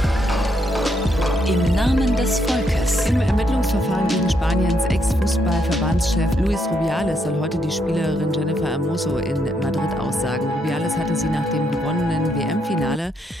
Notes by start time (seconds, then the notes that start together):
0.04 G1 G3 D4 A4 B4 E5 G5 E6, kick, closed hi-hat
0.45 closed hi-hat
0.85 snare, closed hi-hat
1.05 G1, kick, closed hi-hat
1.26 closed hi-hat
1.36 D2
1.46 closed hi-hat
1.66 G1, kick, closed hi-hat
1.86 G1, kick
1.98 cross-stick
2.07 closed hi-hat
2.47 D2, snare, closed hi-hat
2.57 G1
2.68 G1, kick, closed hi-hat
2.88 closed hi-hat
2.98 cross-stick
3.08 G2, kick, closed hi-hat
3.28 A1 A3 E4 A4 C#5 G#5 C#6, kick, closed hi-hat
3.69 closed hi-hat
3.79 E3
4.09 snare, closed hi-hat
4.30 A1, kick, closed hi-hat
4.50 closed hi-hat
4.70 closed hi-hat
4.90 A1, kick, closed hi-hat
5.11 C#2, kick
5.22 cross-stick
5.31 closed hi-hat
5.52 open hi-hat
5.71 snare, closed hi-hat
5.92 A1, kick, closed hi-hat
5.99 closed hi-hat
6.05 closed hi-hat
6.12 closed hi-hat
6.32 A1, kick, closed hi-hat
6.53 G2 G3 E4 G4 A4 B4 E5 B5
9.77 A2 A3 C#4 A4 B4 G#5 C#6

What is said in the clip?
Im Namen des Volkes. Im Ermittlungsverfahren gegen Spaniens Ex-Fußballverbandschef Luis Rubiales soll heute die Spielerin Jennifer Hermoso in Madrid aussagen. Rubiales hatte sie nach dem gewonnenen WM-Finale